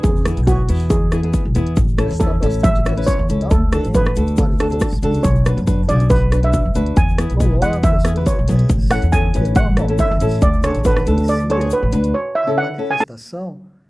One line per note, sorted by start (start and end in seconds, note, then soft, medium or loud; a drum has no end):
0.03 0.32 E2 medium
0.03 0.44 G#4 medium
0.03 kick loud
0.03 closed hi-hat medium
0.03 shaker medium
0.16 shaker soft
0.25 0.39 B3 medium
0.25 0.39 E4 medium
0.25 0.40 G#4 medium
0.25 cross-stick medium
0.25 closed hi-hat medium
0.25 shaker medium
0.37 0.64 B1 medium
0.37 closed hi-hat medium
0.37 shaker soft
0.47 0.61 B3 medium
0.47 0.61 E4 medium
0.47 0.92 F#4 medium
0.47 0.61 G#4 medium
0.47 kick medium
0.47 closed hi-hat medium
0.47 shaker medium
0.69 1.33 E2 medium
0.69 0.95 B3 medium
0.69 0.95 E4 medium
0.69 0.96 G#4 medium
0.69 closed hi-hat medium
0.69 shaker medium
0.80 closed hi-hat medium
0.80 shaker soft
0.90 1.31 G#4 medium
0.90 kick loud
0.90 closed hi-hat medium
0.90 shaker medium
1.12 1.19 B3 medium
1.12 1.20 E4 medium
1.12 1.20 G#4 medium
1.12 cross-stick medium
1.12 closed hi-hat medium
1.12 shaker medium
1.23 1.43 B3 medium
1.23 1.43 E4 medium
1.23 1.43 G#4 medium
1.23 closed hi-hat medium
1.33 kick medium
1.33 closed hi-hat medium
1.33 shaker medium
1.45 1.54 B1 medium
1.55 1.74 E2 medium
1.55 1.77 B3 medium
1.55 1.77 E4 medium
1.55 1.78 G#4 medium
1.55 closed hi-hat medium
1.55 shaker medium
1.67 closed hi-hat medium
1.76 2.05 A1 medium
1.76 kick loud
1.76 closed hi-hat medium
1.76 shaker medium
1.88 shaker soft
1.98 2.12 C#4 medium
1.98 2.12 E4 medium
1.98 2.12 A4 medium
1.98 cross-stick medium
1.98 closed hi-hat medium
1.98 shaker medium
2.09 2.37 E2 medium
2.09 closed hi-hat medium
2.09 shaker soft
2.20 2.34 C#4 medium
2.20 2.34 E4 medium
2.20 2.35 G#4 medium
2.20 2.65 A4 medium
2.20 kick medium
2.20 closed hi-hat medium
2.20 shaker medium
2.42 3.07 A1 medium
2.42 2.69 C#4 medium
2.42 2.69 E4 medium
2.42 2.69 A4 medium
2.42 closed hi-hat medium
2.42 shaker medium
2.53 closed hi-hat medium
2.53 shaker soft
2.63 3.04 E5 medium
2.63 kick loud
2.63 closed hi-hat medium
2.63 shaker medium
2.85 2.93 C#4 medium
2.85 2.93 E4 medium
2.85 2.93 F#4 medium
2.85 cross-stick medium
2.85 closed hi-hat medium
2.85 shaker medium
2.97 3.17 C#4 medium
2.97 3.17 E4 medium
2.97 3.17 B4 medium
2.97 closed hi-hat medium
3.07 3.52 C#5 medium
3.07 kick medium
3.07 closed hi-hat medium
3.07 shaker medium
3.19 3.28 E2 medium
3.29 3.48 C#2 medium
3.29 3.51 C#4 medium
3.29 3.51 E4 medium
3.29 3.51 A4 medium
3.29 closed hi-hat medium
3.29 shaker medium
3.41 closed hi-hat medium
3.51 3.79 D2 medium
3.51 3.96 A4 medium
3.51 kick loud
3.51 closed hi-hat medium
3.51 shaker medium
3.72 3.86 D4 medium
3.72 3.86 F#4 medium
3.72 3.86 A4 medium
3.72 cross-stick medium
3.72 closed hi-hat medium
3.72 shaker medium
3.84 4.11 A1 medium
3.84 closed hi-hat medium
3.84 shaker soft
3.94 4.08 D4 medium
3.94 4.08 F#4 medium
3.94 4.08 G#4 medium
3.94 4.40 B4 medium
3.94 kick medium
3.94 closed hi-hat medium
3.94 shaker medium
4.05 cross-stick medium
4.05 shaker soft
4.16 4.80 D2 medium
4.16 4.42 D4 medium
4.16 4.43 F#4 medium
4.16 4.43 A4 medium
4.16 closed hi-hat medium
4.16 shaker medium
4.27 closed hi-hat medium
4.27 shaker soft
4.37 4.79 A4 medium
4.37 kick loud
4.37 closed hi-hat medium
4.37 shaker medium
4.58 4.66 D4 medium
4.58 4.66 F#4 medium
4.58 4.67 A4 medium
4.58 cross-stick medium
4.58 closed hi-hat medium
4.58 shaker medium
4.70 4.90 D4 medium
4.70 4.90 F#4 medium
4.70 4.90 A4 medium
4.70 closed hi-hat medium
4.70 shaker soft
4.80 kick medium
4.80 cross-stick medium
4.80 closed hi-hat medium
4.80 shaker loud
4.92 5.01 A1 medium
4.92 shaker soft
5.02 5.21 C#2 medium
5.02 5.25 D4 medium
5.02 5.25 F#4 medium
5.02 5.25 A4 medium
5.02 closed hi-hat medium
5.02 shaker medium
5.13 closed hi-hat medium
5.13 shaker soft
5.23 5.52 B1 medium
5.23 5.91 C#5 medium
5.23 kick loud
5.23 closed hi-hat medium
5.23 shaker medium
5.35 shaker soft
5.46 5.59 D4 medium
5.46 5.59 F#4 medium
5.46 5.60 B4 medium
5.46 cross-stick medium
5.46 closed hi-hat medium
5.46 shaker medium
5.57 5.84 F#2 medium
5.57 closed hi-hat medium
5.57 shaker soft
5.66 5.80 D4 medium
5.66 5.81 F#4 medium
5.66 5.81 B4 medium
5.66 kick medium
5.66 closed hi-hat medium
5.66 shaker medium
5.88 6.53 B1 medium
5.88 6.15 D4 medium
5.88 6.15 F#4 medium
5.88 6.15 G#4 medium
5.88 6.11 D5 medium
5.88 closed hi-hat medium
5.88 shaker medium
6.00 closed hi-hat medium
6.00 shaker soft
6.10 6.44 B4 medium
6.10 kick loud
6.10 closed hi-hat medium
6.10 shaker medium
6.32 6.39 D4 medium
6.32 6.39 F#4 medium
6.32 6.39 B4 medium
6.32 cross-stick medium
6.32 closed hi-hat medium
6.32 shaker medium
6.43 6.63 D4 medium
6.43 6.63 F#4 medium
6.43 6.63 B4 medium
6.43 6.64 E5 medium
6.43 closed hi-hat medium
6.53 kick medium
6.53 closed hi-hat medium
6.53 shaker medium
6.66 6.74 F#2 medium
6.75 6.94 D2 medium
6.75 6.97 D4 medium
6.75 6.97 F#4 medium
6.75 6.97 B4 medium
6.75 closed hi-hat medium
6.75 shaker medium
6.86 closed hi-hat medium
6.96 7.25 E2 medium
6.96 7.64 G#5 medium
6.96 kick loud
6.96 closed hi-hat medium
6.96 shaker medium
7.09 shaker soft
7.18 7.32 B3 medium
7.18 7.32 E4 medium
7.18 7.32 G#4 medium
7.18 cross-stick medium
7.18 closed hi-hat medium
7.18 shaker medium
7.30 7.57 B1 medium
7.30 closed hi-hat medium
7.30 shaker soft
7.40 7.54 B3 medium
7.40 7.54 E4 medium
7.40 7.54 G#4 medium
7.40 kick medium
7.40 closed hi-hat medium
7.40 shaker medium
7.62 8.26 E2 medium
7.62 7.88 B3 medium
7.62 7.88 E4 medium
7.62 7.88 G#4 medium
7.62 7.72 F#5 medium
7.62 closed hi-hat medium
7.62 shaker medium
7.73 closed hi-hat medium
7.73 shaker soft
7.83 8.28 E5 medium
7.83 kick loud
7.83 closed hi-hat medium
7.83 shaker medium
8.05 8.12 B3 medium
8.05 8.12 E4 medium
8.05 8.12 G#4 medium
8.05 cross-stick medium
8.05 closed hi-hat medium
8.05 shaker medium
8.16 8.36 B3 medium
8.16 8.36 E4 medium
8.16 8.36 B4 medium
8.16 closed hi-hat medium
8.26 8.67 C#5 medium
8.26 kick medium
8.26 closed hi-hat medium
8.26 shaker medium
8.39 8.47 B1 medium
8.48 8.67 B1 medium
8.48 8.70 B3 medium
8.48 8.70 E4 medium
8.48 8.70 G#4 medium
8.48 closed hi-hat medium
8.48 shaker medium
8.59 closed hi-hat medium
8.69 8.97 A1 medium
8.69 kick loud
8.69 closed hi-hat medium
8.69 shaker medium
8.81 shaker soft
8.91 9.05 C#4 medium
8.91 9.05 E4 medium
8.91 9.05 A4 medium
8.91 9.14 F#5 medium
8.91 cross-stick medium
8.91 closed hi-hat medium
8.91 shaker medium
9.02 9.29 E2 medium
9.02 closed hi-hat medium
9.02 shaker soft
9.12 9.27 C#4 medium
9.12 9.27 E4 medium
9.12 9.27 A4 medium
9.12 9.57 G#5 medium
9.12 kick medium
9.12 closed hi-hat medium
9.12 shaker medium
9.34 9.98 A1 medium
9.34 9.60 C#4 medium
9.34 9.61 E4 medium
9.34 9.61 B4 medium
9.34 closed hi-hat medium
9.34 shaker medium
9.45 closed hi-hat medium
9.45 shaker soft
9.55 10.00 F#5 loud
9.55 kick loud
9.55 closed hi-hat medium
9.55 shaker medium
9.77 9.85 C#4 medium
9.77 9.85 E4 medium
9.77 9.85 A4 medium
9.77 cross-stick medium
9.77 closed hi-hat medium
9.77 shaker medium
9.88 10.08 C#4 medium
9.88 10.08 E4 medium
9.88 10.08 A4 medium
9.88 closed hi-hat medium
9.98 10.44 E5 medium
9.98 kick medium
9.98 closed hi-hat medium
9.98 shaker medium
10.11 10.19 E2 medium
10.20 10.39 A1 medium
10.20 10.42 C#4 medium
10.20 10.43 E4 medium
10.20 10.43 A4 medium
10.20 closed hi-hat medium
10.20 shaker medium
10.31 closed hi-hat soft
10.42 10.70 D2 medium
10.42 10.64 D5 medium
10.42 kick loud
10.42 closed hi-hat medium
10.42 shaker medium
10.53 shaker soft
10.63 10.77 D4 medium
10.63 10.77 F#4 medium
10.63 10.78 A4 medium
10.63 10.86 C#5 medium
10.63 cross-stick medium
10.63 closed hi-hat medium
10.63 shaker medium
10.75 11.01 A1 medium
10.75 closed hi-hat medium
10.75 shaker soft
10.84 10.99 D4 medium
10.84 10.99 F#4 medium
10.84 10.99 A4 medium
10.84 11.26 B4 medium
10.84 kick medium
10.84 closed hi-hat medium
10.84 shaker medium
10.97 cross-stick medium
10.97 shaker soft
11.06 11.70 D2 medium
11.06 11.32 D4 medium
11.06 11.33 F#4 medium
11.06 11.33 A4 medium
11.06 closed hi-hat medium
11.06 shaker medium
11.18 closed hi-hat medium
11.18 shaker soft
11.28 11.51 D5 medium
11.28 closed hi-hat medium
11.28 shaker medium
11.39 shaker soft
11.50 11.56 D4 medium
11.50 11.57 F#4 medium
11.50 11.57 A4 medium
11.50 11.73 C#5 medium
11.50 closed hi-hat medium
11.60 11.80 D4 medium
11.60 11.80 F#4 medium
11.60 11.80 G#4 medium
11.60 closed hi-hat medium
11.70 11.92 B4 medium
11.70 closed hi-hat medium
11.70 shaker loud
11.83 11.91 A1 medium
11.92 12.11 D2 medium
11.92 12.14 D4 medium
11.92 12.14 F#4 medium
11.92 12.14 B4 medium
11.92 closed hi-hat medium
11.92 shaker medium
12.04 closed hi-hat medium
12.04 shaker soft
12.14 12.34 C#5 medium
12.35 12.45 E5 medium
12.47 12.66 C#4 medium
12.47 12.66 E4 medium
12.47 12.66 A4 medium
12.58 12.91 F#5 loud
12.78 12.92 C#4 medium
12.78 12.92 E4 medium
12.78 12.92 A4 medium
12.91 13.01 G#5 loud
13.00 13.04 C#4 medium
13.00 13.04 E4 medium
13.00 13.04 A4 medium
13.00 13.04 A5 loud